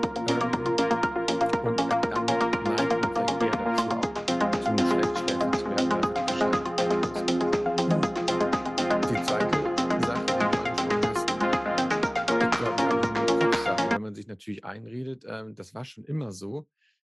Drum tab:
HH |xxoxxxoxx-oxx-ox|xxoxxxoxxxoxx-ox|xxoxxxoxx-oxx-ox|xxoxxxoxx-oxx-ox|
SH |----------------|----------------|x-x-x-x-x-x-x-x-|x-x-x-x-x-x-x-x-|
CP |----------------|----------------|----------------|----------------|
SD |----------------|----------------|-o--o----o--o---|-o-oo-oo-o--o---|
BD |o---o---o---o---|o---o---o---o---|o---o---o---o---|o---o---o---o---|

HH |xxoxxxoxx-oxx-ox|xxoxxxoxx-oxx-ox|xxoxxxoxx-oxx-ox|
SH |x-x-x-x-x-x-x-x-|x-x-x-x-x-x-x-xx|x-x-x-x-x-x-x-x-|
CP |----------------|----------------|----x----x--x---|
SD |-o--o----o--o---|-o-oo-oo----o--o|-o--o----o--o---|
BD |o---o---o---o---|o---o---o---o---|o---o---o---o---|